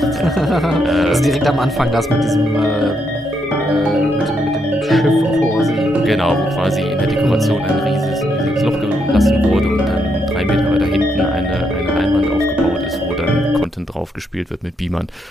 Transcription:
Already playing: C#2
0.02 C#4 D4 C#5, kendang slap, kendang low
0.11 E5
0.19 D5
0.29 E5
0.37 D5, kendang high, kendang low
0.46 C#5
0.54 A4
0.64 G#4
0.71 D4 D5, kendang high
0.81 C#5
0.89 D5
0.99 C#5
1.06 A4, kendang high
1.15 D5
1.24 E5
1.33 D5
1.41 C#4 D4 C#5, kendang slap, kendang high, kendang low
1.50 E5
1.59 D5, kendang slap
1.68 E5
1.76 D5, kendang high
1.85 C#5
1.94 A4, kendang slap
2.03 G#4
2.11 D3 D4 D5, kendang low
2.20 C#5
2.29 D5
2.38 C#5
2.46 A4
2.55 D5
2.64 E5
2.73 D5
2.81 C#4 D4 C#5, kendang slap
2.90 E5
2.98 D5
3.08 E5
3.15 D5
3.25 C#5
3.33 A4
3.43 G#4
3.51 D3 D4 D5
3.59 E5
3.68 D5
3.76 E5
3.85 G#5, kendang high
3.94 C#5
4.03 A4
4.12 C#5
4.20 D4 D5, kendang slap, kendang high
4.29 G#5
4.37 E5, kendang slap
4.47 G#5
4.55 E5
4.64 D5
4.72 C#5, kendang slap
4.82 A4
4.89 C#3 E3 E4 E5, kendang high, kendang low
4.98 D5
5.07 E5
5.16 D5
5.25 C#5, kendang low
5.33 E5
5.42 G#5
5.51 E5
5.59 D4 D5, kendang slap, kendang low
5.69 A4
5.77 C#5
5.86 A4
5.94 C#5, kendang high, kendang low
6.03 D5
6.11 E5
6.21 G#5
6.29 C#3 C#4 C#5, kendang high
6.39 D5
6.46 C#5, kendang slap
6.56 D5
6.64 E5, kendang slap, kendang high
6.72 C#5
6.82 A4
6.91 C#5
6.99 D4 D5, kendang slap, kendang high, kendang low
7.07 A4
7.16 C#5, kendang slap
7.25 A4
7.33 C#5
7.42 D5
7.51 E5, kendang slap
7.60 G#5
7.69 C#3 C#4 C#5, kendang low
7.78 D5
7.86 C#5
7.95 D5
8.03 E5
8.12 C#5
8.21 A4, kendang low
8.31 C#5
8.38 D4 D5, kendang low
8.47 A4
8.56 C#5, kendang low
8.65 A4
8.73 C#5, kendang high
8.83 D5
8.91 E5, kendang high
9.01 G#5
9.09 C#4 C#5
9.14 C#2 D5
9.26 C#5
9.35 D5
9.44 E5, kendang high
9.53 A4
9.61 G#4
9.70 A4
9.78 C#4 C#5, kendang slap, kendang high
9.87 E5
9.97 D5, kendang slap
10.05 E5
10.14 D5
10.22 C#5
10.31 A4, kendang slap
10.40 G#4
10.49 D4 D5, kendang high, kendang low
10.58 C#5
10.66 D5
10.75 C#5
10.83 A4, kendang low
10.92 D5
11.01 E5
11.09 D5
11.18 C#4 D4 C#5, kendang slap, kendang low
11.28 E5
11.35 D5
11.44 E5
11.53 D5, kendang high, kendang low
11.62 C#5
11.71 A4
11.79 G#4
11.88 D4 D5, kendang high
11.97 C#5
12.05 D5
12.14 C#5
12.23 A4, kendang high
12.32 D5
12.40 E5
12.49 D5
12.58 C#4 D4 C#5, kendang slap, kendang high, kendang low
12.66 E5
12.76 D5, kendang slap
12.83 E5
12.93 D5, kendang high
13.01 C#5
13.11 A4, kendang slap
13.19 G#4
13.27 D3 D4 D5, kendang low
13.36 C#5
13.45 D5
13.53 C#5

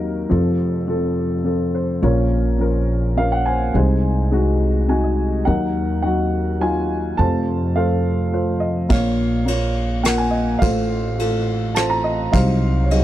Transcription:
Already playing: D#2 D#3 F#3 D#4 A#4
0.30 F1 F2 F3 C4 A4
0.88 F3 C4 A4
1.44 F3 C4 A4
1.75 C5
2.02 A#1 A#2 F3 C#4 F4 A#4 C#5
2.59 F3 C#4 A#4
3.17 F3 C#4 A#4 F5
3.32 F#5
3.46 C5 G#5
3.74 C2 C3 G#3 D#4 C5
4.32 G#3 D#4 F#4
4.88 G#3 D#4 F#4 G#5
5.04 D#5
5.45 D#2 D#3 F#3 D#4 A#4 F#5
6.02 F#3 D#4 F#4 F#5
6.60 F#3 D#4 F4 G#5
7.17 F1 F2 A3 F4 C5 A5
7.75 A3 F4 A4 C5 F5
8.32 A3 F4 C5
8.60 D#5
8.89 A#1 A#2 A#3 F4 C#5 F5, kick, ride
9.46 A#3 F4 C#5, ride
10.03 A#3 F4 A#4 F#5, cross-stick, ride
10.18 G#5
10.31 D#5
10.59 A1 A2 A3 F4 A4 C5 F5, kick, ride
11.18 A3 F4 A4, ride
11.75 A3 F4 C5 A5, cross-stick, ride
11.90 A#5
12.04 D#5
12.32 C2 C3 F#3 D#4 C5 F5, kick, ride
12.84 C#5
12.90 F#3 D#4 F#4 G#4 D#5, ride

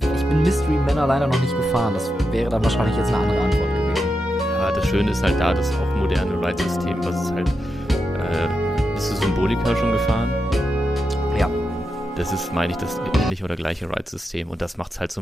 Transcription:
Already playing: G#3
0.00 C#2 C#3 F3 B3 C#4 F4 G#4 B4, kick, closed hi-hat
0.10 C#5
0.45 closed hi-hat
0.87 D#2 C#5, kick, closed hi-hat
1.31 F2 G#4 B4, cross-stick, closed hi-hat
1.35 F4
1.76 closed hi-hat
1.95 C#5
2.04 B4
2.15 A#4
2.19 A#1 B4, kick, closed hi-hat
2.62 B1 B2 F#3 B3 D#4 F#4 G#4 A#4, kick, closed hi-hat
2.66 D#4 A#4 C#5
2.74 D#5
3.08 closed hi-hat
3.52 C#2, kick, closed hi-hat
3.94 D#2 A#4, cross-stick, closed hi-hat
4.39 C#5, closed hi-hat
4.82 B1 A#4, kick, closed hi-hat
5.26 C#2 C#3 E3 F3 G#3 B3 C#4 F4 G#4 B4, kick, closed hi-hat
5.30 F3 F4 G#4 C#5
5.71 A#4, cross-stick, closed hi-hat
6.14 D#2 G#4, kick, closed hi-hat
6.57 F2 F4, cross-stick, closed hi-hat
6.62 G#3 B3
7.02 closed hi-hat
7.46 F1, kick, closed hi-hat
7.88 F#1 D#3 F#3 A#3 C#4 D#4 F#4 G#4, kick, closed hi-hat
7.92 D#3 F#4 C#5
8.34 closed hi-hat
8.78 G#1, kick, closed hi-hat
9.19 A#1 A#4, cross-stick, closed hi-hat
9.64 A#4 C#5, closed hi-hat
10.08 B1, kick, closed hi-hat
10.50 C#2 C#3 F3 G#3 B3 C#4 F4 G#4, kick, closed hi-hat
10.54 F3 B3 C#4 F4 G#4 C#5
10.96 cross-stick, closed hi-hat
11.39 D#2, kick, closed hi-hat
11.86 B3 F4 G#4
12.27 G#5
12.71 B4 F5
13.12 B1 B2 F#3 B3 D4 F#4 G#4 C#5, kick, crash
13.18 F#5

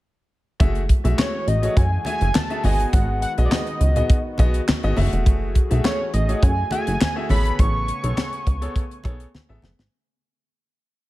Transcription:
0.60 F#1 E3 G#3 A3 F#4 G#4 E5, kick, closed hi-hat, muted conga
0.75 closed hi-hat
0.89 kick, closed hi-hat
1.04 B1 A3 F#4 G#4 E5, closed hi-hat
1.18 C#5, snare, clap, closed hi-hat, high conga
1.47 A1 D#5, closed hi-hat
1.62 A3 F#4 G#4 C#5, closed hi-hat
1.77 F#2 G#5, kick, closed hi-hat, muted conga
2.05 A3 F#4 G#4 E5 G#5, closed hi-hat, muted conga
2.21 F#1, closed hi-hat
2.35 A5, snare, clap, closed hi-hat, high conga
2.50 A3 F#4 G#4 E5, closed hi-hat
2.64 G#1 D#3 B3 F#4 G#4 D#5 G#5, open hi-hat, high conga
2.80 closed hi-hat
2.93 G#1 F#5, kick, closed hi-hat, muted conga
3.22 F#5, closed hi-hat
3.37 B1 B3 F#4 G#4 D#5, closed hi-hat
3.45 D5
3.51 D#5, snare, clap, closed hi-hat, high conga
3.67 closed hi-hat
3.80 C#2, closed hi-hat
3.96 B3 F#4 G#4 D#5, closed hi-hat, low conga
4.10 kick, closed hi-hat
4.38 B1 B3 F#4 G#4 D#5, kick, closed hi-hat, muted conga
4.54 closed hi-hat
4.68 snare, clap, closed hi-hat, high conga
4.83 G#1 B3 F#4 G#4 D#5, closed hi-hat
4.96 F#1 E3 A3 F#4 G#4 E5, open hi-hat, high conga
5.13 E1, closed hi-hat
5.26 F#1, kick, closed hi-hat, muted conga
5.55 kick, closed hi-hat
5.70 B1 A3 F#4 G#4 E5, closed hi-hat
5.84 C#5, snare, clap, closed hi-hat, high conga
6.14 A1 D#5, closed hi-hat
6.28 A3 F#4 G#4 C#5, closed hi-hat
6.43 F#2 G#5, kick, closed hi-hat
6.71 A3 F#4 G#4 E5 G#5, closed hi-hat, muted conga
6.87 F#1, closed hi-hat
7.01 snare, clap, closed hi-hat, high conga
7.16 A3 F#4 G#4 E5
7.29 A1 C#3 B3 G#4 A4 C#5 G#5 B5, open hi-hat, high conga
7.46 closed hi-hat
7.59 A1 C#6, kick, closed hi-hat, muted conga
7.88 closed hi-hat
8.03 B1 B3 G#4 A4 C#5, closed hi-hat
8.17 snare, clap, closed hi-hat, high conga
8.33 closed hi-hat
8.47 C#2, kick, closed hi-hat
8.61 B3 G#4 A4 C#5, closed hi-hat
8.76 kick, closed hi-hat
8.91 closed hi-hat
9.04 B1 B3 G#4 A4 C#5, kick, closed hi-hat, muted conga
9.20 closed hi-hat
9.35 snare, high conga
9.49 A1 B3 G#4 A4 E5
9.62 F#1, snare, high conga
9.79 G#1, snare

